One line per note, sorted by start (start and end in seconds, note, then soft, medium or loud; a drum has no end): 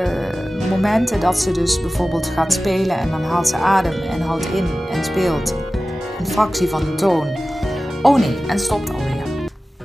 0.04 0.51 G#1 medium
0.04 0.29 C#4 medium
0.04 1.17 B4 medium
0.04 kick medium
0.04 closed hi-hat medium
0.33 0.56 D#4 medium
0.33 closed hi-hat medium
0.60 1.05 G#1 medium
0.60 0.79 B3 medium
0.60 0.79 D#4 medium
0.60 1.07 F#4 medium
0.60 0.80 F#4 medium
0.60 0.80 A#4 medium
0.60 snare loud
0.60 closed hi-hat medium
0.87 closed hi-hat medium
1.14 1.81 G#1 loud
1.14 1.33 B3 medium
1.14 1.37 D#4 medium
1.14 1.33 D#4 medium
1.14 1.33 F#4 medium
1.14 1.39 G#4 medium
1.14 1.34 A#4 medium
1.14 kick medium
1.14 closed hi-hat medium
1.41 1.64 F#4 medium
1.41 1.97 F#4 medium
1.41 closed hi-hat medium
1.68 1.92 A#4 medium
1.68 closed hi-hat medium
1.95 2.85 B1 medium
1.95 2.19 C#4 medium
1.95 2.46 D#5 medium
1.95 kick medium
1.95 closed hi-hat medium
2.22 2.42 C#4 medium
2.22 2.45 D#4 medium
2.22 2.42 D#4 medium
2.22 2.42 F#4 medium
2.22 2.42 A#4 medium
2.22 closed hi-hat medium
2.49 2.96 F#4 medium
2.49 3.03 C#5 medium
2.49 snare loud
2.49 closed hi-hat medium
2.77 closed hi-hat medium
3.03 3.70 D#2 medium
3.03 3.80 C#4 medium
3.03 3.27 D#4 medium
3.03 3.80 D#4 soft
3.03 3.80 F#4 soft
3.03 3.81 B4 medium
3.03 3.80 B4 medium
3.03 kick loud
3.03 closed hi-hat medium
3.30 3.54 F#4 medium
3.30 closed hi-hat soft
3.58 3.81 A#4 medium
3.58 closed hi-hat medium
3.84 4.29 D#2 medium
3.84 4.08 C#4 medium
3.84 5.43 A#4 medium
3.84 kick medium
3.84 closed hi-hat medium
4.12 4.35 D#4 medium
4.12 closed hi-hat medium
4.39 4.84 D#2 medium
4.39 4.92 C#4 medium
4.39 4.92 F4 medium
4.39 4.85 F#4 medium
4.39 4.93 F#4 medium
4.39 4.93 G#4 medium
4.39 snare loud
4.39 closed hi-hat medium
4.66 kick medium
4.66 snare soft
4.66 closed hi-hat medium
4.93 5.60 D#2 medium
4.93 5.68 C#4 medium
4.93 5.16 D#4 medium
4.93 5.69 F4 medium
4.93 5.69 F#4 medium
4.93 5.69 G#4 medium
4.93 closed hi-hat medium
5.20 5.43 F#4 medium
5.20 closed hi-hat medium
5.47 5.70 A#4 medium
5.47 closed hi-hat medium
5.74 5.96 D#2 medium
5.74 6.20 F#4 medium
5.74 kick medium
5.74 crash medium
6.00 6.19 C#4 medium
6.00 6.20 F4 medium
6.00 6.20 F#4 medium
6.00 6.20 A#4 medium
6.00 closed hi-hat medium
6.27 6.51 D#4 medium
6.27 snare loud
6.27 closed hi-hat medium
6.54 6.78 F#4 medium
6.54 7.05 A#4 medium
6.54 closed hi-hat medium
6.81 7.04 D#3 medium
6.81 7.19 C#4 medium
6.81 7.05 D#4 medium
6.81 7.19 F4 medium
6.81 7.19 F#4 soft
6.81 7.20 G#4 medium
6.81 kick medium
6.81 snare soft
6.81 closed hi-hat medium
7.09 7.32 C#4 medium
7.09 7.36 D#5 medium
7.09 closed hi-hat medium
7.36 7.59 D#4 medium
7.36 7.64 F5 medium
7.36 closed hi-hat medium
7.62 8.52 D#2 loud
7.62 8.01 C#4 medium
7.62 8.01 F4 soft
7.62 8.09 F#4 medium
7.62 8.01 F#4 medium
7.62 8.01 A#4 medium
7.62 7.77 D#5 loud
7.62 kick loud
7.62 closed hi-hat medium
7.77 7.90 C#5 medium
7.90 8.02 A#4 medium
7.90 closed hi-hat medium
8.05 8.18 G#4 medium
8.17 8.40 D#4 medium
8.17 8.43 A#4 medium
8.17 snare loud
8.17 closed hi-hat medium
8.44 8.67 F#4 medium
8.44 8.73 A#4 medium
8.44 snare soft
8.44 closed hi-hat medium
8.71 8.93 D#2 medium
8.71 8.94 D#4 medium
8.71 8.87 G#4 medium
8.71 kick medium
8.71 closed hi-hat medium
8.87 9.00 F#4 medium
8.98 9.20 D#2 medium
8.98 9.21 C#4 medium
8.98 9.12 G#4 medium
8.98 closed hi-hat medium
9.13 9.25 G#4 medium
9.24 9.47 D#2 medium
9.24 9.48 D#4 medium
9.24 9.39 F#4 medium
9.24 closed hi-hat medium
9.39 9.44 F4 medium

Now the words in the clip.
momenten dat ze dus bijvoorbeeld gaat spelen en dan haalt ze adem en houdt in en speelt een fractie van een toon. Oh nee, en stopt alweer.